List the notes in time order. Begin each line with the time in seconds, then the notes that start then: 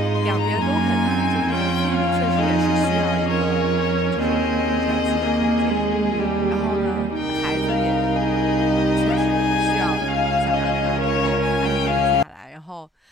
Already playing: G#2 G#3 D#4 D#5
0.15 C6
0.39 A#5
0.60 F#2 A#3 D#4 G#5
1.07 C4
1.49 F2 C#4 F4 G5
1.94 F5
2.38 D#4 G#4 D#5
2.84 C#4
3.30 C#4 A#4 C#5
4.23 D#2 C4 G#4 D#5
5.20 A#3
5.70 G#3
6.19 D#2 G3 G4
7.18 C2 D#4 A#4 G5
7.68 F5
8.16 G#4 D#5
8.66 G4
9.16 G#4 G#5
10.08 C#2 C#4 G#4 F5
10.53 D#5
10.97 A#4 C#5
11.42 G#5
11.65 G5
11.86 G#4 F5